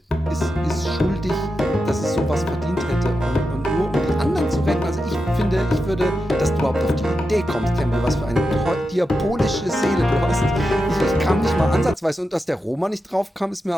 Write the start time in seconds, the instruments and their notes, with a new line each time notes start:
0.11 fingered electric bass D#2, high bongo, high conga
0.26 grand piano A#3 A#4 D#5, high bongo, high conga
0.40 baritone saxophone F3, high bongo, high conga
0.55 fingered electric bass D#2, grand piano F3 F4 F5, high bongo, high conga
0.70 high bongo, high conga
0.85 baritone saxophone F3, grand piano A#3 A#4 D#5, high bongo, high conga
0.99 fingered electric bass G#1, grand piano A#3 A#4 D#5, high bongo, low bongo, high conga
1.15 high conga
1.29 baritone saxophone G3, grand piano G#3 G#4 G#5, high bongo, high conga
1.44 high bongo, high conga
1.59 baritone saxophone D#3, grand piano C4 C5 D#5, high bongo, high conga
1.73 fingered electric bass G#2, grand piano G#3 G#4 G#5, high bongo, high conga
1.88 high bongo, high conga, low conga
2.03 baritone saxophone D#3, grand piano C4 C5 D#5, high conga
2.17 fingered electric bass D#2, high bongo, low bongo, high conga
2.32 baritone saxophone D#3, grand piano F3 F4 F5, high bongo, high conga
2.47 high bongo, high conga
2.61 grand piano A#3 A#4 D#5, high bongo, high conga
2.77 baritone saxophone F3, high bongo, high conga
2.90 fingered electric bass A#1, grand piano F3 F4 F5, high bongo, high conga
3.06 high bongo, high conga
3.21 baritone saxophone F3, grand piano A#3 A#4 D#5, high bongo, high conga
3.35 fingered electric bass G#1, grand piano A#3 A#4 D#5, high bongo, low bongo, high conga
3.50 high conga
3.65 baritone saxophone G3, grand piano G#3 G#4 G#5, high bongo, high conga
3.79 high bongo, high conga
3.94 baritone saxophone D#3, grand piano C4 C5 D#5, high bongo, high conga
4.08 fingered electric bass D#2, grand piano G#3 G#4 G#5, high bongo, high conga
4.24 high conga, low conga
4.38 baritone saxophone D#3, grand piano C4 C5 D#5, low bongo, high conga
4.52 fingered electric bass D#2, low bongo, high conga
4.67 baritone saxophone D#3, grand piano F3 F4 F5, low bongo, high conga
4.82 high bongo, high conga
4.97 grand piano A#3 A#4 D#5, high bongo, high conga
5.11 baritone saxophone F3, high bongo, high conga
5.26 fingered electric bass A#1, grand piano F3 F4 F5, high bongo, high conga
5.41 high bongo, high conga
5.56 baritone saxophone F3, grand piano A#3 A#4 D#5, high bongo, high conga
5.70 fingered electric bass G#1, grand piano A#3 A#4 D#5, high bongo, low bongo, high conga
5.86 high conga
6.01 baritone saxophone G3, grand piano G#3 G#4 G#5, high bongo, high conga
6.15 high bongo, high conga
6.30 baritone saxophone D#3, grand piano C4 C5 D#5, high bongo, high conga
6.44 fingered electric bass D#2, grand piano G#3 G#4 G#5, high bongo, high conga
6.59 high bongo, high conga, low conga
6.74 baritone saxophone D#3, grand piano C4 C5 D#5, high conga
6.89 fingered electric bass D#2, high bongo, low bongo, high conga
7.03 baritone saxophone D#3, grand piano F3 F4 F5, high bongo, high conga
7.18 high bongo, high conga
7.33 grand piano A#3 A#4 D#5, high bongo, high conga
7.48 baritone saxophone F3, high bongo, high conga
7.62 fingered electric bass A#1, grand piano F3 F4 F5, high bongo, high conga
7.77 high bongo, high conga
7.92 baritone saxophone F3, grand piano A#3 A#4 D#5, high bongo, high conga
8.06 fingered electric bass G#1, grand piano A#3 A#4 D#5, high bongo, low bongo, high conga
8.22 high conga
8.35 fingered electric bass G#1, baritone saxophone G3, grand piano G4 G#4 C5, low bongo, high conga
8.50 fingered electric bass G#1, grand piano G4 G#4 C5, low bongo, high conga
8.65 baritone saxophone D#3
9.10 fingered electric bass G#1, baritone saxophone D#3, grand piano G4 G#4 C5, low bongo, high conga
9.39 fingered electric bass G#1, baritone saxophone D#3, grand piano G4 G#4 C5, low bongo, high conga
9.54 cowbell, high conga
9.68 trombone section G#3 C4, grand piano A#3 A#4 D#5, high conga
9.83 baritone saxophone F3, cowbell, high conga
9.98 fingered electric bass A#1, grand piano F3 F4 F5, trombone section G3 A#3
10.12 cowbell, high conga
10.27 baritone saxophone F3, trombone section G3 A#3, grand piano A#3 A#4 D#5, high conga
10.41 fingered electric bass G#1, cowbell, high conga
10.55 trombone section D#3 G3, grand piano G#3 G#4 G#5, high conga
10.71 baritone saxophone G3, grand piano G#3 G#4 G#5, cowbell, high conga
10.86 trombone section D#3 G3, high conga
11.00 baritone saxophone D#3, grand piano C4 C5 D#5, cowbell, high conga
11.15 fingered electric bass D#2, trombone section A#2 D3, cowbell, high conga
11.29 grand piano G#3 G#4 G#5, cowbell, high conga, low conga
11.44 trombone section C3 D#3, baritone saxophone D#3, grand piano G#3 G#4 G#5, high conga, low conga
11.58 fingered electric bass D#2, grand piano C4 C5 D#5, cowbell, high conga
11.73 baritone saxophone D#3, grand piano F3 F4 F5, high conga
11.88 cowbell, high conga